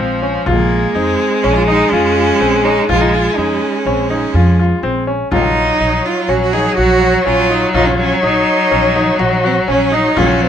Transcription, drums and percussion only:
0, 0, Header, 1, 2, 480
1, 0, Start_track
1, 0, Key_signature, -5, "minor"
1, 0, Tempo, 485044
1, 464, Time_signature, 5, 2, 24, 8
1, 10373, End_track
2, 0, Start_track
2, 0, Title_t, "Frame drum"
2, 219, Note_on_c, 9, 64, 20
2, 317, Note_off_c, 9, 64, 0
2, 456, Note_on_c, 9, 64, 57
2, 555, Note_off_c, 9, 64, 0
2, 697, Note_on_c, 9, 64, 21
2, 796, Note_off_c, 9, 64, 0
2, 1664, Note_on_c, 9, 64, 46
2, 1763, Note_off_c, 9, 64, 0
2, 2862, Note_on_c, 9, 64, 56
2, 2961, Note_off_c, 9, 64, 0
2, 3108, Note_on_c, 9, 64, 21
2, 3207, Note_off_c, 9, 64, 0
2, 3582, Note_on_c, 9, 64, 19
2, 3681, Note_off_c, 9, 64, 0
2, 4058, Note_on_c, 9, 64, 49
2, 4157, Note_off_c, 9, 64, 0
2, 5261, Note_on_c, 9, 64, 62
2, 5360, Note_off_c, 9, 64, 0
2, 5505, Note_on_c, 9, 64, 21
2, 5604, Note_off_c, 9, 64, 0
2, 6464, Note_on_c, 9, 64, 48
2, 6563, Note_off_c, 9, 64, 0
2, 7665, Note_on_c, 9, 64, 58
2, 7764, Note_off_c, 9, 64, 0
2, 7906, Note_on_c, 9, 64, 19
2, 8005, Note_off_c, 9, 64, 0
2, 8863, Note_on_c, 9, 64, 52
2, 8962, Note_off_c, 9, 64, 0
2, 9344, Note_on_c, 9, 64, 20
2, 9443, Note_off_c, 9, 64, 0
2, 10062, Note_on_c, 9, 64, 63
2, 10161, Note_off_c, 9, 64, 0
2, 10307, Note_on_c, 9, 64, 21
2, 10373, Note_off_c, 9, 64, 0
2, 10373, End_track
0, 0, End_of_file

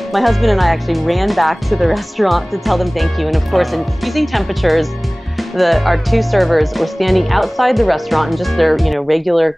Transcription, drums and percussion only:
0, 0, Header, 1, 2, 480
1, 0, Start_track
1, 0, Tempo, 681818
1, 427, Time_signature, 4, 2, 24, 8
1, 6284, End_track
2, 0, Start_track
2, 0, Title_t, "Drums"
2, 96, Note_on_c, 9, 42, 58
2, 167, Note_off_c, 9, 42, 0
2, 186, Note_on_c, 9, 42, 74
2, 256, Note_off_c, 9, 42, 0
2, 426, Note_on_c, 9, 42, 97
2, 428, Note_on_c, 9, 36, 116
2, 496, Note_off_c, 9, 42, 0
2, 498, Note_off_c, 9, 36, 0
2, 667, Note_on_c, 9, 42, 75
2, 737, Note_off_c, 9, 42, 0
2, 811, Note_on_c, 9, 36, 105
2, 882, Note_off_c, 9, 36, 0
2, 903, Note_on_c, 9, 42, 75
2, 915, Note_on_c, 9, 38, 122
2, 923, Note_on_c, 9, 37, 105
2, 973, Note_off_c, 9, 42, 0
2, 986, Note_off_c, 9, 38, 0
2, 993, Note_off_c, 9, 37, 0
2, 1140, Note_on_c, 9, 36, 91
2, 1144, Note_on_c, 9, 42, 90
2, 1210, Note_off_c, 9, 36, 0
2, 1214, Note_off_c, 9, 42, 0
2, 1295, Note_on_c, 9, 36, 90
2, 1365, Note_off_c, 9, 36, 0
2, 1386, Note_on_c, 9, 42, 90
2, 1457, Note_off_c, 9, 42, 0
2, 1626, Note_on_c, 9, 42, 77
2, 1628, Note_on_c, 9, 36, 96
2, 1696, Note_off_c, 9, 42, 0
2, 1699, Note_off_c, 9, 36, 0
2, 1868, Note_on_c, 9, 42, 77
2, 1871, Note_on_c, 9, 38, 122
2, 1879, Note_on_c, 9, 37, 102
2, 1938, Note_off_c, 9, 42, 0
2, 1941, Note_off_c, 9, 38, 0
2, 1949, Note_off_c, 9, 37, 0
2, 2017, Note_on_c, 9, 42, 57
2, 2087, Note_off_c, 9, 42, 0
2, 2107, Note_on_c, 9, 42, 79
2, 2177, Note_off_c, 9, 42, 0
2, 2346, Note_on_c, 9, 42, 98
2, 2348, Note_on_c, 9, 36, 115
2, 2417, Note_off_c, 9, 42, 0
2, 2418, Note_off_c, 9, 36, 0
2, 2587, Note_on_c, 9, 42, 76
2, 2657, Note_off_c, 9, 42, 0
2, 2731, Note_on_c, 9, 36, 105
2, 2746, Note_on_c, 9, 38, 36
2, 2802, Note_off_c, 9, 36, 0
2, 2816, Note_off_c, 9, 38, 0
2, 2823, Note_on_c, 9, 42, 78
2, 2835, Note_on_c, 9, 38, 122
2, 2843, Note_on_c, 9, 37, 103
2, 2894, Note_off_c, 9, 42, 0
2, 2906, Note_off_c, 9, 38, 0
2, 2914, Note_off_c, 9, 37, 0
2, 3060, Note_on_c, 9, 36, 88
2, 3064, Note_on_c, 9, 42, 92
2, 3130, Note_off_c, 9, 36, 0
2, 3135, Note_off_c, 9, 42, 0
2, 3215, Note_on_c, 9, 36, 88
2, 3216, Note_on_c, 9, 42, 55
2, 3285, Note_off_c, 9, 36, 0
2, 3287, Note_off_c, 9, 42, 0
2, 3306, Note_on_c, 9, 42, 92
2, 3376, Note_off_c, 9, 42, 0
2, 3546, Note_on_c, 9, 42, 74
2, 3549, Note_on_c, 9, 36, 99
2, 3617, Note_off_c, 9, 42, 0
2, 3619, Note_off_c, 9, 36, 0
2, 3788, Note_on_c, 9, 42, 79
2, 3791, Note_on_c, 9, 38, 122
2, 3799, Note_on_c, 9, 37, 98
2, 3859, Note_off_c, 9, 42, 0
2, 3861, Note_off_c, 9, 38, 0
2, 3869, Note_off_c, 9, 37, 0
2, 3938, Note_on_c, 9, 42, 56
2, 4008, Note_off_c, 9, 42, 0
2, 4027, Note_on_c, 9, 42, 73
2, 4032, Note_on_c, 9, 36, 91
2, 4097, Note_off_c, 9, 42, 0
2, 4102, Note_off_c, 9, 36, 0
2, 4267, Note_on_c, 9, 42, 96
2, 4268, Note_on_c, 9, 36, 113
2, 4337, Note_off_c, 9, 42, 0
2, 4339, Note_off_c, 9, 36, 0
2, 4508, Note_on_c, 9, 42, 75
2, 4578, Note_off_c, 9, 42, 0
2, 4652, Note_on_c, 9, 36, 102
2, 4722, Note_off_c, 9, 36, 0
2, 4743, Note_on_c, 9, 42, 76
2, 4755, Note_on_c, 9, 38, 119
2, 4763, Note_on_c, 9, 37, 103
2, 4814, Note_off_c, 9, 42, 0
2, 4826, Note_off_c, 9, 38, 0
2, 4834, Note_off_c, 9, 37, 0
2, 4980, Note_on_c, 9, 36, 89
2, 4984, Note_on_c, 9, 42, 92
2, 5050, Note_off_c, 9, 36, 0
2, 5055, Note_off_c, 9, 42, 0
2, 5135, Note_on_c, 9, 36, 90
2, 5205, Note_off_c, 9, 36, 0
2, 5227, Note_on_c, 9, 42, 90
2, 5297, Note_off_c, 9, 42, 0
2, 5467, Note_on_c, 9, 42, 78
2, 5469, Note_on_c, 9, 36, 92
2, 5537, Note_off_c, 9, 42, 0
2, 5539, Note_off_c, 9, 36, 0
2, 5709, Note_on_c, 9, 42, 79
2, 5711, Note_on_c, 9, 38, 120
2, 5719, Note_on_c, 9, 37, 96
2, 5779, Note_off_c, 9, 42, 0
2, 5782, Note_off_c, 9, 38, 0
2, 5789, Note_off_c, 9, 37, 0
2, 5858, Note_on_c, 9, 42, 55
2, 5928, Note_off_c, 9, 42, 0
2, 5947, Note_on_c, 9, 42, 77
2, 6017, Note_off_c, 9, 42, 0
2, 6186, Note_on_c, 9, 42, 100
2, 6188, Note_on_c, 9, 36, 121
2, 6257, Note_off_c, 9, 42, 0
2, 6258, Note_off_c, 9, 36, 0
2, 6284, End_track
0, 0, End_of_file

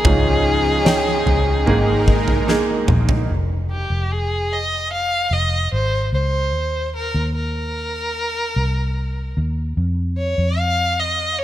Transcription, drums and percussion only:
0, 0, Header, 1, 2, 480
1, 0, Start_track
1, 0, Tempo, 810811
1, 28, Time_signature, 4, 2, 24, 8
1, 6769, End_track
2, 0, Start_track
2, 0, Title_t, "Drums"
2, 28, Note_on_c, 9, 43, 115
2, 31, Note_on_c, 9, 36, 110
2, 88, Note_off_c, 9, 43, 0
2, 90, Note_off_c, 9, 36, 0
2, 511, Note_on_c, 9, 38, 114
2, 570, Note_off_c, 9, 38, 0
2, 751, Note_on_c, 9, 43, 58
2, 810, Note_off_c, 9, 43, 0
2, 991, Note_on_c, 9, 43, 55
2, 1050, Note_off_c, 9, 43, 0
2, 1230, Note_on_c, 9, 36, 84
2, 1289, Note_off_c, 9, 36, 0
2, 1348, Note_on_c, 9, 43, 66
2, 1407, Note_off_c, 9, 43, 0
2, 1470, Note_on_c, 9, 38, 55
2, 1529, Note_off_c, 9, 38, 0
2, 1706, Note_on_c, 9, 45, 94
2, 1765, Note_off_c, 9, 45, 0
2, 1827, Note_on_c, 9, 43, 96
2, 1887, Note_off_c, 9, 43, 0
2, 6769, End_track
0, 0, End_of_file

